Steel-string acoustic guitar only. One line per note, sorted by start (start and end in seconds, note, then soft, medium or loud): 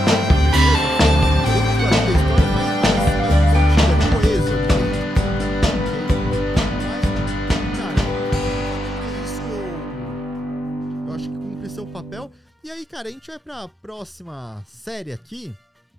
0.00 0.32 G3 soft
0.00 0.31 C4 soft
0.00 0.30 E4 medium
0.00 0.29 C5 medium
0.29 0.53 C4 soft
0.29 0.54 G4 medium
0.29 0.53 A4 medium
0.53 0.98 D3 medium
0.53 1.00 C4 medium
0.53 1.01 G4 medium
0.53 1.01 A4 loud
0.99 1.44 D3 medium
0.99 1.45 C4 medium
0.99 1.47 G4 medium
0.99 1.48 A4 medium
1.46 1.69 D3 medium
1.46 1.69 C4 medium
1.46 1.68 G4 medium
1.46 1.67 A4 medium
1.68 2.16 C4 soft
1.68 2.16 G4 medium
1.68 2.13 A4 medium
2.14 2.39 C4 soft
2.14 2.38 G4 medium
2.14 2.37 A4 medium
2.38 2.82 G3 medium
2.38 2.84 B3 medium
2.38 2.83 D4 medium
2.38 2.84 A4 medium
2.83 3.29 G3 medium
2.83 3.31 B3 medium
2.83 3.30 D4 medium
2.83 3.31 A4 medium
3.30 3.53 G3 medium
3.30 3.53 B3 medium
3.30 3.54 D4 medium
3.30 3.51 A4 medium
3.52 4.00 B3 medium
3.52 4.01 D4 medium
3.52 3.98 A4 medium
3.99 4.22 B3 medium
3.99 4.22 D4 medium
3.99 4.22 A4 medium
4.22 4.68 G3 medium
4.22 4.69 B3 medium
4.22 4.69 D4 medium
4.22 4.71 B4 medium
4.68 5.15 G3 medium
4.68 5.17 B3 medium
4.68 5.16 D4 medium
4.68 5.17 B4 medium
5.15 5.62 G3 medium
5.15 5.64 B3 medium
5.15 5.63 D4 medium
5.15 5.65 B4 medium
5.62 6.07 G3 medium
5.62 6.09 B3 medium
5.62 6.09 D4 medium
5.62 6.10 B4 medium
6.08 6.32 G3 medium
6.08 6.31 B3 medium
6.08 6.33 D4 medium
6.08 6.30 B4 medium
6.31 6.55 B3 soft
6.31 6.54 D4 soft
6.31 6.55 B4 soft
6.54 7.01 G3 medium
6.54 7.03 B3 medium
6.54 7.02 D4 medium
6.54 7.03 B4 medium
7.02 7.46 G3 medium
7.02 7.49 B3 medium
7.02 7.48 D4 medium
7.02 7.51 B4 medium
7.48 7.89 G3 medium
7.48 7.97 B3 medium
7.48 7.95 D4 medium
7.52 7.98 B4 medium
7.90 8.25 G3 medium
7.97 8.32 D4 medium
8.02 8.37 B3 medium
8.07 8.42 B4 medium
8.26 12.14 G3 medium
8.32 12.21 D4 medium
8.37 12.26 B3 medium
8.43 12.31 B4 medium